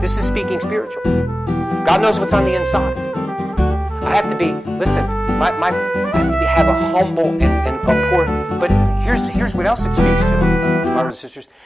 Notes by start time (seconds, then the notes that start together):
Already playing: G1
0.01 A4
0.20 G3 B3 D4 G4 B4
0.42 G3 B3 D4 G4
0.62 G3 B3 D4 G4 D5
0.81 C5
0.87 B4
1.04 E1 E2 B2 E3 G3 B3 G4
1.27 A4
1.47 E3 G3 B3 G4
1.70 E3 G3 B3 G4
1.89 E3 G3 B3 G4
2.11 E3 G3 B3 G4 A4
2.22 B4
2.31 C2 C3 D#3 G3 C4 G4 C5
2.72 D#3 G3 C4 G4
2.95 D#3 G3 C4 G4 C5
3.14 D#3 G3 C4 G4 A4
3.27 G4
3.38 D#3 G3 C4 G4
3.47 G4
3.53 A4
3.57 D2 D3 A3 D4 F#4
3.71 G4
3.91 A4
4.01 D3 A3 D4 F#4
4.23 D3 A3 D4 F#4
4.41 D3 A3 D4 F#4
4.65 D3 A3 D4 F#4
4.85 G1 G2 D3 G3 B3 D4 G4
5.08 A4
5.27 G3 B3 D4 G4
5.69 G3 B3 D4 G4 B4
5.94 G3 B3 D4 G4
6.05 D5
6.13 C2 C3 E3 G3 E4 G4 E5
6.23 F#5
6.29 E5
6.56 E3 G3 E4 G4
6.79 E3 G3 E4 G4
6.99 E3 G3 E4 G4
7.23 E3 G3 E4 G4
7.40 D2 D3 A3 D4 G4
7.67 A4
7.83 D2 D3 A3
7.87 D4 F#4 B4
8.27 D3 A3 D4 F#4 A4
8.49 D3 A3 D4 F#4
8.59 G4
8.68 G1 G2 D3 G3 B3 D4 G4
9.11 G3 B3 D4 G4
9.34 G1 G3 B3 D4 G4
9.53 F#1 G3 B3 D4 G4
9.77 E1 F#4 A4
9.96 E1 E2 B2 E3 G3 B3 F#4 G4 B4
10.19 G3 A4 C5
10.38 E3 G3 B3 F#4 G4 B4
10.63 E3 G3 B3 F#4 E5
10.82 E3 G3 B3 E4 F#4 G4 G5
11.05 F#4 F#6